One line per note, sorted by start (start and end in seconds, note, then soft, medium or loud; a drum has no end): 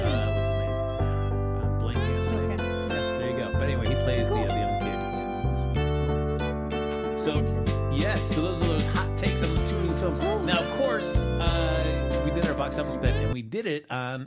0.04 0.95 G1 medium
0.04 0.30 C4 medium
0.04 0.30 E4 medium
0.04 0.31 G4 medium
0.04 1.28 E5 medium
0.36 0.62 C4 medium
0.36 0.62 E4 medium
0.36 0.62 G4 medium
0.67 0.93 C4 medium
0.67 0.93 E4 medium
0.67 0.94 G4 medium
0.99 1.59 G1 medium
0.99 1.25 B3 medium
0.99 1.25 D4 medium
0.99 1.26 G4 medium
1.31 1.57 B3 medium
1.31 1.57 D4 medium
1.31 1.57 G4 medium
1.62 1.93 G1 medium
1.62 1.89 B3 medium
1.62 1.89 D4 medium
1.62 1.89 G4 medium
1.94 3.49 F1 medium
1.94 2.21 A3 medium
1.94 2.21 C4 medium
1.94 2.21 F4 medium
1.94 2.58 A4 medium
2.26 2.52 A3 medium
2.26 2.52 C4 soft
2.26 2.53 F4 medium
2.58 2.84 A3 medium
2.58 2.84 C4 medium
2.58 2.84 F4 medium
2.58 2.88 B4 medium
2.89 3.16 A3 medium
2.89 3.16 C4 medium
2.89 3.16 F4 medium
2.89 3.81 C5 medium
3.22 3.48 A3 medium
3.22 3.48 C4 medium
3.22 3.48 F4 medium
3.53 3.83 F1 medium
3.53 3.80 A3 medium
3.53 3.80 C4 medium
3.53 3.80 F4 medium
3.85 5.40 G1 medium
3.85 4.11 G3 medium
3.85 4.12 B3 medium
3.85 4.12 F4 medium
3.85 4.51 D5 medium
4.17 4.43 G3 medium
4.17 4.43 B3 medium
4.17 4.43 F4 medium
4.48 4.74 G3 medium
4.48 4.75 B3 medium
4.48 4.75 F4 medium
4.48 4.81 F5 medium
4.80 5.06 G3 medium
4.80 5.07 B3 medium
4.80 5.07 F4 medium
4.80 5.72 G5 medium
5.12 5.38 G3 medium
5.12 5.38 B3 medium
5.12 5.38 F4 medium
5.44 5.74 C2 medium
5.44 5.70 G3 medium
5.44 5.70 B3 medium
5.44 5.70 F4 medium
5.75 7.30 D2 medium
5.75 6.02 A3 medium
5.75 6.02 D4 medium
5.75 6.02 F#4 medium
5.75 6.40 A4 medium
6.08 6.34 A3 medium
6.08 6.34 D4 medium
6.08 6.34 F#4 medium
6.40 6.65 A3 medium
6.40 6.66 D4 medium
6.40 6.66 F#4 medium
6.40 6.48 B4 medium
6.72 6.97 A3 medium
6.72 6.97 D4 medium
6.72 6.98 F#4 medium
6.72 9.21 A4 medium
7.03 7.29 A3 medium
7.03 7.29 D4 soft
7.03 7.29 F#4 medium
7.35 7.64 F#1 medium
7.35 7.60 A3 medium
7.35 7.61 D4 soft
7.35 7.61 F#4 medium
7.66 8.57 G1 medium
7.66 7.92 C4 medium
7.66 7.92 E4 medium
7.66 7.92 G4 medium
7.66 snare soft
7.98 8.24 C4 medium
7.98 8.24 E4 medium
7.98 8.24 G4 medium
7.98 snare soft
8.15 snare soft
8.29 8.55 C4 medium
8.29 8.55 E4 medium
8.29 8.56 G4 medium
8.29 snare medium
8.61 9.21 G1 medium
8.61 8.87 B3 medium
8.61 8.87 D4 medium
8.61 8.87 G4 medium
8.61 snare medium
8.78 snare medium
8.93 9.19 B3 medium
8.93 9.19 D4 medium
8.93 9.19 G4 medium
8.93 snare medium
9.25 9.55 C2 medium
9.25 9.51 B3 medium
9.25 9.51 D4 soft
9.25 9.51 G4 medium
9.25 9.85 A4 medium
9.25 snare medium
9.42 snare medium
9.55 11.11 D2 medium
9.55 13.33 D3 soft
9.55 11.44 F3 soft
9.55 9.82 A3 medium
9.55 11.45 A3 soft
9.55 9.82 D4 medium
9.55 11.45 F4 medium
9.55 9.83 F4 medium
9.55 kick medium
9.55 crash medium
9.88 10.14 A3 medium
9.88 10.14 D4 medium
9.88 10.14 F4 medium
9.88 closed hi-hat soft
10.19 10.45 A3 medium
10.19 10.46 D4 medium
10.19 10.46 F4 medium
10.19 10.31 E5 medium
10.19 closed hi-hat soft
10.52 10.77 A3 medium
10.52 10.78 D4 medium
10.52 10.78 F4 medium
10.52 11.02 D5 medium
10.52 snare loud
10.52 closed hi-hat medium
10.83 11.09 A3 medium
10.83 11.09 D4 medium
10.83 11.10 F4 medium
10.83 closed hi-hat soft
11.02 11.18 C5 medium
11.15 11.45 B1 medium
11.15 11.41 A3 medium
11.15 11.41 D4 soft
11.15 11.41 F4 medium
11.15 11.45 B4 medium
11.15 kick medium
11.15 closed hi-hat soft
11.47 13.01 C2 medium
11.47 13.33 G3 soft
11.47 11.73 C4 medium
11.47 13.33 C4 soft
11.47 11.73 D4 medium
11.47 13.33 E4 medium
11.47 11.73 E4 medium
11.47 12.39 C5 medium
11.47 kick loud
11.47 closed hi-hat medium
11.78 12.04 C4 medium
11.78 12.05 D4 medium
11.78 12.05 E4 medium
11.78 closed hi-hat soft
12.10 12.36 C4 medium
12.10 12.36 D4 medium
12.10 12.36 E4 medium
12.10 snare soft
12.10 closed hi-hat soft
12.42 12.68 C4 medium
12.42 12.68 D4 medium
12.42 12.68 E4 medium
12.42 snare loud
12.42 closed hi-hat medium
12.73 12.99 C4 medium
12.73 13.00 D4 medium
12.73 13.00 E4 medium
12.73 closed hi-hat soft
13.05 13.33 G1 medium
13.05 13.31 C4 medium
13.05 13.31 D4 medium
13.05 13.32 E4 medium
13.05 13.33 A4 medium
13.05 kick medium
13.05 closed hi-hat soft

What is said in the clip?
Uh, what's his name? I'm blanking on his. It's name. okay. Yeah, there you go. But anyway, he plays Cool. the uh, the young kid in this one as well. Okay. So my interest. yes, so those are those hot takes on those two new films. now, of course, uh, we did our box office bet, and we did it on